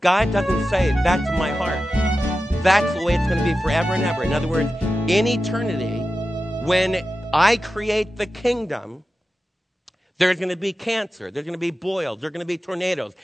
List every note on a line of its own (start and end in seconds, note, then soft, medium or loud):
0.19 0.43 A1 medium
0.19 0.40 C#3 medium
0.19 0.40 E3 medium
0.19 0.40 G#3 medium
0.19 0.41 A3 medium
0.19 0.41 C#4 medium
0.19 0.40 E4 medium
0.19 0.41 G#4 medium
0.19 0.41 A4 medium
0.39 0.68 C#5 medium
0.49 0.74 A1 medium
0.49 0.60 C#3 medium
0.49 0.60 E3 medium
0.49 0.61 G#3 medium
0.49 0.60 A3 medium
0.49 0.61 C#4 medium
0.49 0.61 E4 medium
0.49 0.61 G#4 medium
0.49 0.61 A4 medium
0.67 0.78 A5 medium
0.78 1.02 B1 medium
0.78 0.98 C#3 medium
0.78 0.98 E3 medium
0.78 0.97 G#3 medium
0.78 0.98 A3 medium
0.78 0.98 C#4 medium
0.78 0.97 E4 medium
0.78 0.98 G#4 medium
0.78 0.97 A4 medium
0.78 0.94 G#5 medium
0.95 1.25 F#5 medium
1.07 1.31 C#2 medium
1.07 1.18 C#3 medium
1.07 1.18 E3 medium
1.07 1.18 G#3 medium
1.07 1.18 A3 medium
1.07 1.19 C#4 medium
1.07 1.18 E4 medium
1.07 1.19 G#4 medium
1.07 1.19 A4 medium
1.25 2.07 E5 medium
1.36 1.82 D2 medium
1.36 1.55 D3 medium
1.36 1.55 F#3 medium
1.36 1.55 A3 medium
1.36 1.55 D4 medium
1.36 1.56 F#4 medium
1.36 1.56 B4 medium
1.52 1.63 C#5 medium
1.64 1.76 D3 medium
1.64 1.76 F#3 medium
1.64 1.76 A3 medium
1.64 1.76 D4 medium
1.64 1.76 F#4 medium
1.64 1.91 B4 medium
1.64 1.76 B4 medium
1.91 2.18 C#2 medium
1.91 2.13 D3 medium
1.91 2.13 F#3 medium
1.91 2.13 A3 medium
1.91 2.13 D4 medium
1.91 2.13 F#4 medium
1.91 2.13 B4 medium
1.91 2.19 F#5 loud
2.20 2.46 D2 medium
2.20 2.33 D3 medium
2.20 2.33 F#3 medium
2.20 2.33 A3 medium
2.20 2.34 D4 medium
2.20 2.33 F#4 medium
2.20 2.34 B4 medium
2.20 2.56 D5 medium
2.50 2.96 E2 medium
2.50 2.70 E3 medium
2.50 2.71 A3 medium
2.50 2.71 D4 medium
2.50 2.71 E4 medium
2.50 2.71 A4 medium
2.69 2.98 D5 medium
2.80 2.90 E3 medium
2.80 2.91 A3 medium
2.80 2.90 D4 medium
2.80 2.91 E4 medium
2.80 2.91 A4 medium
2.99 3.03 B5 medium
3.08 3.54 B1 medium
3.08 3.28 E3 medium
3.08 3.28 A3 medium
3.08 3.28 D4 medium
3.08 3.28 E4 medium
3.08 3.28 A4 medium
3.08 3.26 A5 medium
3.27 3.56 G#5 medium
3.38 3.48 E3 medium
3.38 3.48 A3 medium
3.38 3.48 D4 medium
3.38 3.48 E4 medium
3.38 3.48 A4 medium
3.55 4.37 A5 medium
3.65 4.12 A1 medium
3.65 3.86 C#3 medium
3.65 3.86 E3 medium
3.65 3.86 G#3 medium
3.65 3.86 A3 medium
3.65 3.86 C#4 medium
3.65 3.86 E4 medium
3.65 3.86 G#4 medium
3.65 3.86 A4 medium
3.81 4.12 F#5 medium
3.95 4.06 C#3 medium
3.95 4.06 E3 medium
3.95 4.06 G#3 medium
3.95 4.06 A3 medium
3.95 4.06 C#4 medium
3.95 4.06 E4 medium
3.95 4.06 G#4 medium
3.95 4.06 A4 medium
4.10 4.22 E5 medium
4.22 4.70 E1 medium
4.22 4.43 C#3 medium
4.22 4.43 E3 medium
4.22 4.43 G#3 medium
4.22 4.43 A3 medium
4.22 4.43 C#4 medium
4.22 4.43 E4 medium
4.22 4.43 G#4 medium
4.22 4.43 A4 medium
4.22 4.41 C#5 medium
4.39 4.52 D5 medium
4.52 4.64 C#3 medium
4.52 4.64 E3 medium
4.52 4.64 G#3 medium
4.52 4.64 A3 medium
4.52 4.64 C#4 medium
4.52 4.64 E4 medium
4.52 4.64 G#4 medium
4.52 4.64 A4 medium
4.52 4.79 E5 medium
4.81 8.57 A1 medium
4.81 8.61 A2 medium
4.81 8.61 C#3 medium
4.81 8.62 E3 medium
4.81 8.62 A3 medium
4.81 8.62 C#4 medium
4.81 8.63 E4 medium
4.81 8.62 G#4 medium
4.81 7.87 E5 medium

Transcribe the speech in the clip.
God doesn't say, That's my heart. That's the way it's going to be forever and ever. In other words, in eternity, when I create the kingdom, there's going to be cancer, there's going to be boils, there's going to be tornadoes,